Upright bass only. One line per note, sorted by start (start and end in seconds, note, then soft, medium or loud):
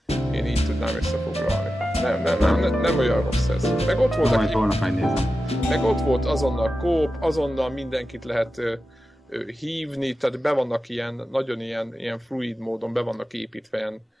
0.09 0.54 C2 medium
0.55 1.00 D2 medium
1.01 1.46 E2 medium
1.48 1.93 G2 medium
1.94 2.39 F2 medium
2.40 2.85 D2 medium
2.87 3.31 C2 medium
3.33 3.77 B1 medium
3.79 4.23 A1 medium
4.25 4.69 G1 medium
4.72 5.16 A1 medium
5.17 5.61 B1 medium
5.63 9.87 C2 medium